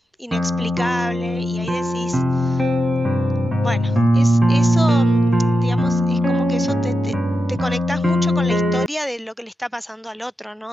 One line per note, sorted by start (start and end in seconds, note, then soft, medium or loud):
0.31 3.05 F2 soft
0.77 1.67 F3 soft
1.68 4.41 F3 soft
2.13 3.90 C3 soft
2.60 3.96 C4 soft
3.05 3.51 G2 soft
3.51 3.97 G#2 soft
3.96 5.78 A#2 soft
4.42 5.32 F3 soft
4.89 7.55 A#3 soft
5.33 8.04 F3 soft
5.78 6.68 F2 soft
6.24 7.55 C#4 soft
6.68 7.13 G#2 soft
7.13 7.59 G2 soft
7.59 8.86 F2 soft
8.04 8.86 F3 soft
8.50 8.86 G#3 soft